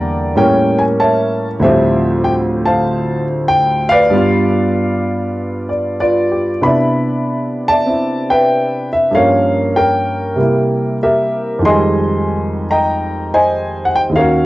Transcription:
grand piano
Already playing: E2 D3 G3 A#3 D5 G5 A#5
0.35 A2 G3 A#3 C#4 A#4 C#5 G5
0.78 G#5
1.00 C#5 E5 A5
1.59 D2 A2 F3 G3 C4 E5
1.64 F4 G4 C5
2.24 G5
2.66 C5 F5 A5
3.48 G5
3.89 B4 D5 F5
4.10 G2 G3 B3
4.14 F4
5.69 D5
6.00 F4 B4 D5
6.31 G4
6.61 C3 B3 D4 E4 D5 E5 B5
7.68 D5 E5 A5
7.86 C4 E4
8.30 B4 E5 G5
8.93 E5
9.11 G2 F3 A#3 F5
9.15 C#4 A#4 C#5
9.76 A#4 C#5 G5
10.36 C3 G3 A#3
10.41 E4
11.03 G4 A#4 E5
11.59 F2 D#3
11.65 G#3 D#5 G#5 C6
11.70 G3
12.71 D#5 G5 A#5
13.34 C5 D#5 G#5
13.85 F#5
13.96 G5
14.09 D#2 D#3
14.16 C#4 A#4 C#5 F5
14.20 F#4

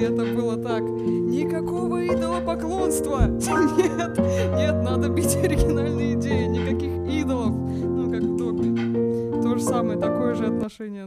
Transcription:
felt piano
0.00 A#2 A#4
0.36 A#3
0.70 F4 A4
1.06 F3
1.41 F4 A4
1.76 A#3
2.09 D#2 C5
2.46 A#3
2.78 D#4 G4 A#4
3.14 A#2
3.50 D#4 G4 A#5 D#6
3.56 G6
3.84 A#3
4.18 F#2 C#5
4.53 A#3 D#5
4.89 A#3 F4
5.24 C#3 C#5
5.57 A#3 F4 A#4
5.96 A#3
6.31 F2 A4
6.70 F3
7.07 C4 F4
7.45 C3
7.82 C4 F4
8.22 F3
8.59 A#2
8.94 A#3 A#4
9.32 A#3 D4
9.67 F3 C5
10.02 A#3 D4 D5
10.38 A#3

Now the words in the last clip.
это было так. Никакого идолопоклонства! Нет, нет, надо бить оригинальные идеи, никаких идолов. Ну, как в догме. То же самое, такое же отношение.